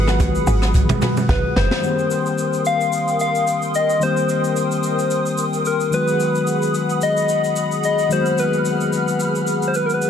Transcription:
Already playing: log drum bass G#1, tine electric piano D#3 F#3 G#3 B3 F4 F#4, analog synth pad G#4 F#5 B5 D#6, soft synth lead B4
0.07 synth stab F#4 G#4 B4, cross-stick, shaker
0.20 kick, hi-hat pedal, high bongo, low conga, shaker
0.35 shaker
0.47 log drum bass G#1, synth stab F#4 G#4 B4, open hi-hat, high bongo, shaker
0.62 cross-stick, shaker
0.74 kick, hi-hat pedal, low conga, shaker
0.89 mid tom, low bongo, shaker
1.01 synth stab F#4 G#4 B4, cross-stick, mid tom, open hi-hat, shaker
1.17 low bongo, shaker
1.29 log drum bass G1, soft synth lead B4, kick, snare, high bongo
1.56 log drum bass F#1, synth stab F#4 G#4 B4, soft synth lead C5, snare, high bongo
1.71 snare
1.81 tine electric piano D#3 G3 A#3 C4, analog synth pad A#4 G5 C6 D#6, shaker
1.86 tine electric piano G4
1.99 shaker
2.11 shaker
2.26 shaker
2.38 shaker
2.53 shaker
2.65 soft synth lead F5, shaker
2.81 shaker
2.93 shaker
3.08 shaker
3.20 soft synth lead F5, shaker
3.35 shaker
3.47 shaker
3.62 shaker
3.75 soft synth lead D#5, shaker
3.89 shaker
4.00 tine electric piano D#3 G3 A#3 C4, soft synth lead C5, shaker
4.04 tine electric piano G4
4.17 shaker
4.29 shaker
4.44 shaker
4.56 shaker
4.71 shaker
4.83 shaker
4.99 shaker
5.11 shaker
5.26 shaker
5.38 shaker
5.53 shaker
5.65 soft synth lead A#4, shaker
5.80 shaker
5.91 tine electric piano D#3 F#3 G#3 B3, analog synth pad G#4 F#5 B5, soft synth lead B4, shaker
5.95 tine electric piano F#4
6.08 shaker
6.20 shaker
6.35 shaker
6.47 shaker
6.62 shaker
6.74 shaker
6.90 shaker
7.01 soft synth lead D#5, shaker
7.17 shaker
7.29 shaker
7.44 shaker
7.56 shaker
7.71 shaker
7.84 soft synth lead D#5, shaker
7.99 shaker
8.09 tine electric piano D#3 F#3 G#3 A#3, soft synth lead C5, analog synth pad F6, shaker
8.13 tine electric piano F#4
8.19 tine electric piano B3
8.26 shaker
8.38 soft synth lead B4, shaker
8.53 shaker
8.65 shaker
8.80 shaker
8.93 shaker
9.08 shaker
9.20 shaker
9.35 shaker
9.47 shaker
9.62 shaker
9.68 soft synth lead C5
9.74 soft synth lead B4, shaker
9.86 soft synth lead A#4, shaker
9.94 soft synth lead B4
10.02 soft synth lead B4, shaker

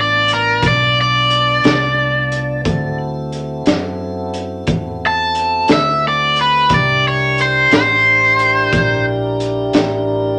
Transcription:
Already playing: fingered electric bass A1, tonewheel organ B3 D4 F4 A5
0.01 overdriven electric guitar D5
0.28 closed hi-hat
0.33 overdriven electric guitar A#4
0.62 fingered electric bass B1, kick, closed hi-hat
0.68 overdriven electric guitar D5
1.01 overdriven electric guitar D5
1.30 closed hi-hat
1.64 fingered electric bass C2, snare, closed hi-hat
2.32 closed hi-hat
2.64 fingered electric bass D2, tonewheel organ C4 E4 F#4 A4, kick, closed hi-hat
3.32 closed hi-hat
3.66 fingered electric bass F#2, snare, closed hi-hat
4.34 closed hi-hat
4.67 fingered electric bass E2, kick, closed hi-hat
5.07 overdriven electric guitar A5
5.35 closed hi-hat
5.68 fingered electric bass D2, snare, closed hi-hat
5.73 overdriven electric guitar E5
6.08 overdriven electric guitar D5
6.36 closed hi-hat
6.41 overdriven electric guitar B4
6.69 fingered electric bass C2, tonewheel organ D4 E4 G4 A#4, kick, closed hi-hat
6.74 overdriven electric guitar D5
7.08 overdriven electric guitar C#5
7.38 overdriven electric guitar C5, closed hi-hat
7.71 fingered electric bass A1, snare, closed hi-hat
7.76 overdriven electric guitar C5
8.39 closed hi-hat
8.73 fingered electric bass A#1, kick, closed hi-hat
9.40 closed hi-hat
9.73 fingered electric bass A1, snare, closed hi-hat

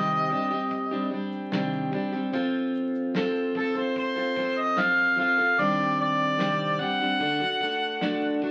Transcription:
Already playing: steel-string acoustic guitar C3 D#3 G3 C4 G4, harmonica D#5
0.10 shaker
0.30 steel-string acoustic guitar G3 C4 D4 G4, kick, shaker
0.50 steel-string acoustic guitar G3 C4 G4, shaker
0.71 kick, shaker
0.91 steel-string acoustic guitar G3 C4 D4 G4, shaker
1.11 steel-string acoustic guitar G3 C4 D4 G4
1.32 shaker
1.52 steel-string acoustic guitar C3 D#3 G3 C4 D4 G4, snare, shaker
1.73 shaker
1.92 steel-string acoustic guitar G3 C4 D4 G4, kick
2.12 steel-string acoustic guitar G3 C4 D4 G4, shaker
2.33 steel-string acoustic guitar F3 C4 F4 A4, kick, shaker
2.54 shaker
2.75 shaker
2.95 shaker
3.14 steel-string acoustic guitar F3 C4 F4 A4, snare, shaker
3.35 shaker
3.55 steel-string acoustic guitar F3 C4 F4 A4, harmonica A4, kick
3.75 steel-string acoustic guitar C4 F4 A4, harmonica C5, shaker
3.96 harmonica C5, kick, shaker
4.16 steel-string acoustic guitar C4 F4 A4, shaker
4.36 steel-string acoustic guitar F3 C4 F4 A4, kick
4.56 harmonica D#5, shaker
4.77 steel-string acoustic guitar F3 C4 F4 A4, harmonica F5, snare, shaker
4.97 shaker
5.17 steel-string acoustic guitar F3 C4 F4 A4, harmonica F5, shaker
5.37 steel-string acoustic guitar C4 F4 A4, shaker
5.58 steel-string acoustic guitar C3 D#3 G3 C4 D4 G4, harmonica D5, shaker
5.78 shaker
6.00 harmonica D5
6.19 shaker
6.38 steel-string acoustic guitar C3 D#3 G3 C4 D4 G4, snare, shaker
6.59 shaker
6.79 steel-string acoustic guitar G3 C4 D4 G4, harmonica F#5, kick
6.99 steel-string acoustic guitar C4 D4 G4, shaker
7.04 steel-string acoustic guitar G3
7.20 steel-string acoustic guitar D3 A3 D4 F#4 A4, kick, shaker
7.40 steel-string acoustic guitar D4 F#4 A4, snare, shaker
7.60 steel-string acoustic guitar A3 D4 F#4 A4, kick
7.81 shaker
8.01 steel-string acoustic guitar D3 A3 D4 F#4 A4, snare, shaker
8.22 shaker
8.42 steel-string acoustic guitar A3 D4 F#4 A4, kick

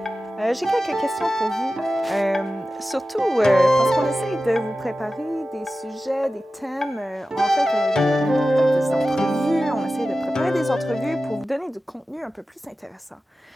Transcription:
Already playing: guzheng G3, hammered dulcimer E4 G4 A4
0.06 high woodblock
0.64 hammered dulcimer G4, dizi G5, high woodblock
0.92 hammered dulcimer A4, dizi A5
1.20 hammered dulcimer A4, dizi A5, high woodblock
1.50 dizi G5
1.71 hammered dulcimer G4
1.76 hammered dulcimer E4, low woodblock
1.81 dizi E5
2.35 high woodblock
2.91 high woodblock
3.18 hammered dulcimer G4, dizi G5
3.40 guzheng C3, hammered dulcimer C5 D5
3.46 high woodblock
3.50 dizi C6
3.86 hammered dulcimer A4
3.92 dizi A5
4.01 hammered dulcimer G4, dizi G5, low woodblock
4.56 high woodblock
5.12 high woodblock
5.67 high woodblock
6.24 low woodblock
6.81 high woodblock
7.31 hammered dulcimer A4
7.37 hammered dulcimer G4, dizi G5, high woodblock
7.67 dizi E5
7.96 guzheng D3, hammered dulcimer D4, dizi D5, high woodblock
8.21 hammered dulcimer D4, dizi D5
8.28 hammered dulcimer C4, dizi C5
8.58 low woodblock
8.89 dizi E5
9.05 dizi G5
9.17 guzheng G3, dizi G5
9.62 dizi A5
9.76 dizi G5
10.05 dizi E5
10.35 guzheng C3, dizi C5
10.77 dizi D5
10.94 dizi E5

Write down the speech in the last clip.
j'ai quelques questions pour vous euh, surtout euh, parce qu'on essaye de vous préparer des sujets, des thèmes, euh, en fait, des, même des, des, entrevues. On essaie de préparer des entrevues pour vous donner du contenu un peu plus intéressant.